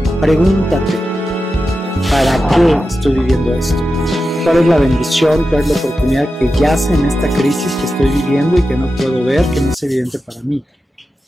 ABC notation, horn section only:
X:1
M:4/4
L:1/8
Q:"Swing 16ths" 1/4=74
K:G#phr
V:1 name="Horn section"
[E,A,CA]6- [E,A,CA] z | [G,B,EB]6- [G,B,EB] z | [D,G,B,G]6 z [D,F,B,F] |]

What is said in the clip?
pregúntate, ¿Para qué estoy viviendo esto? ¿Cuál es la bendición? ¿Cuál es la oportunidad que yace en esta crisis que estoy viviendo y que no puedo ver, que no es evidente para mí?